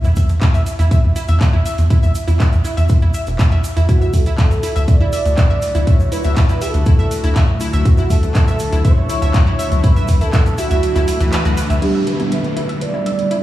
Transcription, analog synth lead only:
3.89 F#4
4.13 A4
4.38 A4
4.88 D5
5.87 C#5
6.12 B4
6.36 B4
6.61 A4
7.85 F#4
8.10 A4
8.35 A4
8.85 C#5
9.84 B4
10.21 A4
10.33 A4
10.58 F#4
11.82 G4
12.07 B4
12.32 B4
12.81 D5

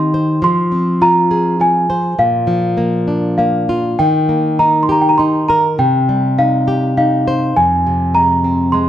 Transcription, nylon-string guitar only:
Already playing: D#3 C4 D#4 G4
0.14 C5
0.42 F3
0.72 C4
1.02 F4
1.31 G#4
1.60 F4
1.90 C5
2.19 A#2
2.47 F3
2.77 A#3
3.08 D4
3.38 A#3
3.69 F4
3.99 D#3
4.29 A#3
4.59 D#4
4.89 G4
5.19 D#4
5.50 A#4
5.79 C3
6.09 G3
6.38 D#4
6.68 G4
6.97 D#4
7.28 C5
7.57 F2
7.87 C3
8.14 G#3
8.44 C4
8.74 G#3

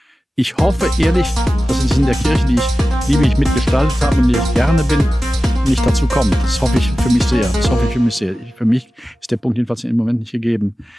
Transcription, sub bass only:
0.70 A#1
0.81 A#1
0.92 A#1
1.14 A#1
1.25 A#1
1.36 A#1
1.58 A#1
1.69 A#1
1.81 A#1
2.03 A#1
2.13 A#1
2.25 A#1
2.47 A#1
2.57 A#1
2.69 A#1
2.91 A#1
3.01 A#1
3.13 A#1
3.35 A#1
3.45 A#1
3.57 A#1
3.79 A#1
3.89 A#1
4.01 A#1
4.23 A#1
4.34 A#1
4.45 A#1
4.67 A#1
4.78 A#1
4.89 A#1
5.11 A#1
5.22 A#1
5.33 A#1
5.55 A#1
5.66 A#1
5.78 A#1
6.00 A#1
6.10 A#1
6.22 A#1
6.44 A#1
6.54 A#1
6.66 A#1
6.88 A#1
6.98 A#1
7.10 A#1
7.32 A#1
7.43 A#1
7.54 A#1
7.65 A#1

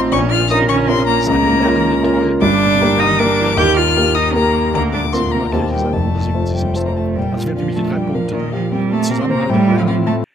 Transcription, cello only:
Already playing: C4
0.13 C#4
0.32 F4
0.51 D#4
0.70 C#4
0.88 C4
1.07 A#3
1.26 A#3
2.41 D4
2.99 D#4
3.19 D4
3.57 G4
3.77 F4
4.15 D#4
4.35 A#3
4.74 A#3
4.94 D4
5.14 C4
5.33 A#3
5.53 A3
5.74 G3
5.94 A3
6.55 G3
6.76 A3
6.87 A#3
6.96 A3
7.16 G3
7.47 F3
7.56 F3
7.76 A3
7.95 G3
8.15 F3
8.34 D#3
8.53 F3
8.73 G3
8.93 A3
9.12 A#3
9.22 C4
9.30 A#3
9.49 G3
9.79 F3
9.88 F3
10.07 A3

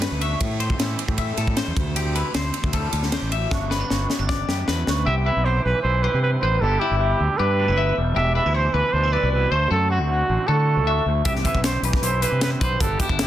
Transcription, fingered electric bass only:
0.12 D2
0.41 A2
0.79 A2
1.09 A2
1.37 A2
1.67 E2
1.77 D2
2.35 D2
2.64 D2
2.93 D2
3.22 A1
3.52 G1
3.91 G1
4.19 G1
4.48 F#2
4.68 E2
4.87 D2
5.07 C2
5.36 B1
5.65 B1
5.84 B1
6.14 C3
6.43 A1
6.62 G1
6.91 G1
7.20 D2
7.39 G2
7.69 G1
7.98 E1
8.16 E1
8.46 D2
8.74 D2
8.93 D2
9.23 C2
9.51 D2
9.71 F#2
9.99 D2
10.29 A1
10.48 D3
10.77 D2
11.06 D2
11.26 C2
11.55 B1
11.82 B1
12.02 B1
12.32 C3
12.61 B1
12.81 G1
13.10 G1

